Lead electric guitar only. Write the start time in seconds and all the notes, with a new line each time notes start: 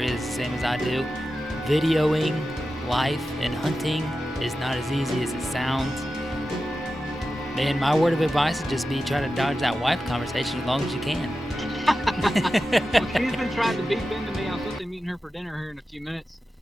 0.09 B5
0.82 A5
1.35 G5
1.53 F#5
2.60 E5
2.94 D5
3.99 F#5
4.33 E5
5.79 F#5
6.49 A5
7.20 B5
7.90 A5
8.61 G#5
9.34 E5
11.49 F#5
12.21 E5
12.76 D5
12.93 D5
13.29 C5
13.66 D5
14.00 D5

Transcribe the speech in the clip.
you. It's the same as I do. Videoing life and hunting is not as easy as it sounds. Man, my word of advice would just be try to dodge that wife conversation as long as you can. well, she's been trying to beep into me. I'm supposed to be meeting her for dinner here in a few minutes.